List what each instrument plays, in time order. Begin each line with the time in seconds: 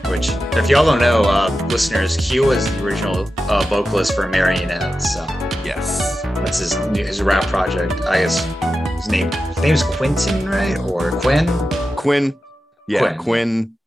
0.04 analog synth bass B1, synth pluck E5, muted clean electric guitar stroke, open hi-hat, tambourine, shaker
0.17 clean electric guitar B3, closed hi-hat, shaker
0.28 grand piano G#3 B3 E4 G#4 B4, clean electric guitar E4, kick, closed hi-hat, tambourine, shaker
0.40 grand piano G#3 B3 E4 G#4 B4, closed hi-hat, tambourine, shaker
0.52 analog synth bass E2, synth pluck C#5, muted clean electric guitar stroke, open hi-hat, tambourine, shaker
0.64 clean electric guitar G#3, closed hi-hat, shaker
0.76 grand piano G#3 B3 E4 G#4 B4, muted clean electric guitar stroke, kick, clap, closed hi-hat, tambourine, shaker
0.88 grand piano G#3 B3 E4 G#4 B4, closed hi-hat, shaker
1.00 analog synth bass E2, clean electric guitar B3, synth pluck D5, open hi-hat, tambourine, shaker
1.12 clean electric guitar G#3, closed hi-hat, shaker
1.24 clean electric guitar B3, synth pluck E5, kick, closed hi-hat, tambourine, shaker
1.35 grand piano G#3 B3 E4 G#4 B4, closed hi-hat, shaker
1.47 analog synth bass C#2, muted clean electric guitar stroke, open hi-hat, tambourine, shaker
1.59 analog synth bass E2, clean electric guitar G#3, closed hi-hat, shaker
1.71 kick, clap, closed hi-hat, tambourine, shaker
1.83 closed hi-hat, shaker
1.95 analog synth bass E2, clean electric guitar B3, synth pluck C#5, open hi-hat, tambourine, shaker
2.07 closed hi-hat, shaker
2.19 kick, closed hi-hat, tambourine, shaker
2.31 muted clean electric guitar stroke, clap, closed hi-hat, shaker
2.43 analog synth bass A1, grand piano A3 C#4 E4 A4 C#5, clean electric guitar C#4, open hi-hat, tambourine, shaker
2.54 grand piano A3 C#4 E4 A4 C#5, clean electric guitar A3, closed hi-hat, tambourine, shaker
2.67 clean electric guitar C#4, kick, clap, closed hi-hat, tambourine, shaker
2.78 muted clean electric guitar stroke, closed hi-hat, tambourine, shaker
2.90 analog synth bass A1, open hi-hat, tambourine, shaker
3.02 clean electric guitar E4, closed hi-hat, shaker
3.14 kick, closed hi-hat, tambourine, shaker
3.26 closed hi-hat, shaker
3.38 analog synth bass F#1, clean electric guitar F#4, grand piano G#5, open hi-hat, tambourine, shaker
3.50 analog synth bass A1, closed hi-hat, tambourine, shaker
3.61 grand piano F#5, kick, clap, closed hi-hat, tambourine, shaker
3.74 clean electric guitar E4, closed hi-hat, shaker
3.85 analog synth bass A1, grand piano E5, muted clean electric guitar stroke, open hi-hat, tambourine, shaker
3.97 clean electric guitar E4, closed hi-hat, shaker
4.09 analog synth lead C#5, synth pluck C#5, kick, closed hi-hat, shaker
4.21 closed hi-hat, shaker
4.33 analog synth bass F#1, synth pluck E5, shaker
4.45 grand piano C#4 F#4 A4 C#5, analog synth lead E5, closed hi-hat, shaker
4.57 kick, clap, closed hi-hat, shaker
4.69 closed hi-hat, shaker
4.81 analog synth bass F#1, analog synth lead F#5, synth pluck F#5, shaker
4.93 closed hi-hat, shaker
5.04 synth pluck G#5, kick, closed hi-hat, shaker
5.17 closed hi-hat, shaker
5.28 analog synth bass F#1, synth pluck A5, shaker
5.40 grand piano C#4 F#4 A4 C#5, closed hi-hat, shaker
5.52 analog synth bass F#1, kick, clap, closed hi-hat, shaker
5.64 closed hi-hat, shaker
5.76 analog synth bass F#1, grand piano C#4 F#4 A4 C#5, shaker
5.88 grand piano C#4 F#4 A4 E5, closed hi-hat, shaker
6.00 analog synth lead D5, synth pluck F#5, kick, closed hi-hat, shaker
6.12 closed hi-hat, shaker
6.24 analog synth bass B1, shaker
6.35 grand piano D4 F#4 A4 B4, analog synth lead E5, closed hi-hat, shaker
6.47 kick, clap, closed hi-hat, shaker
6.59 closed hi-hat, shaker
6.71 analog synth bass B1, synth pluck D5, analog synth lead D5, shaker
6.83 closed hi-hat, shaker
6.95 kick, closed hi-hat, shaker
7.07 closed hi-hat, shaker
7.19 analog synth bass B1, shaker
7.31 grand piano D4 F#4 A4 D5, closed hi-hat, shaker
7.42 analog synth bass B1, kick, clap, closed hi-hat, shaker
7.55 closed hi-hat, shaker
7.66 analog synth bass B1, grand piano D4 F#4 A4 B4, shaker
7.78 grand piano D4 F#4 A4 B4, closed hi-hat, shaker
7.90 clean electric guitar E4, analog synth lead D5, synth pluck D5, kick, closed hi-hat, tambourine, shaker
8.02 closed hi-hat, tambourine, shaker
8.14 analog synth bass E2, synth pluck E5, muted clean electric guitar stroke, open hi-hat, tambourine, shaker
8.26 clean electric guitar G#3, grand piano B3 E4 G#4 B4, analog synth lead E5, closed hi-hat, shaker
8.38 kick, clap, closed hi-hat, tambourine, shaker
8.50 closed hi-hat, shaker
8.62 analog synth bass E2, clean electric guitar B3, synth pluck F#5, analog synth lead F#5, open hi-hat, tambourine, shaker
8.74 clean electric guitar G#3, synth pluck G#5, closed hi-hat, shaker
8.85 clean electric guitar B3, synth pluck B5, kick, closed hi-hat, tambourine, shaker
8.98 closed hi-hat, shaker
9.09 analog synth bass E2, muted clean electric guitar stroke, open hi-hat, tambourine, shaker
9.21 clean electric guitar G#3, grand piano B3 E4 G#4 B4, closed hi-hat, tambourine, shaker
9.33 analog synth bass E2, synth pluck G#5, kick, clap, closed hi-hat, tambourine, shaker
9.45 closed hi-hat, shaker
9.57 analog synth bass E2, grand piano B3 E4 G#4 D5, clean electric guitar B3, open hi-hat, tambourine, shaker
9.69 grand piano B3 E4 G#4 B4, synth pluck A5, closed hi-hat, shaker
9.81 analog synth lead D5, synth pluck B5, kick, closed hi-hat, tambourine, shaker
9.93 muted clean electric guitar stroke, clap, closed hi-hat, shaker
10.05 analog synth bass B1, clean electric guitar D4, open hi-hat, tambourine, shaker
10.16 clean electric guitar B3, grand piano D4 F#4 A4 B4, analog synth lead E5, closed hi-hat, tambourine, shaker
10.28 clean electric guitar A3, kick, clap, closed hi-hat, tambourine, shaker
10.40 muted clean electric guitar stroke, closed hi-hat, tambourine, shaker
10.52 analog synth bass B1, analog synth lead D5, open hi-hat, tambourine, shaker
10.64 clean electric guitar A3, closed hi-hat, shaker
10.76 closed hi-hat, tambourine, shaker
10.88 closed hi-hat, shaker
11.00 analog synth bass B1, clean electric guitar B3, open hi-hat, tambourine, shaker
11.11 grand piano D4 F#4 A4 B4, closed hi-hat, tambourine, shaker
11.23 analog synth bass B1, clap, closed hi-hat, tambourine, shaker
11.36 clean electric guitar D4, closed hi-hat, shaker
11.47 analog synth bass B1, grand piano D4 F#4 A4 B4, muted clean electric guitar stroke, open hi-hat, tambourine, shaker
11.59 clean electric guitar B3, grand piano D4 F#4 A4 B4, closed hi-hat, shaker
11.71 analog synth bass B1, clean electric guitar B3, grand piano D4, analog synth lead D5, synth pluck D6, kick, snare, tambourine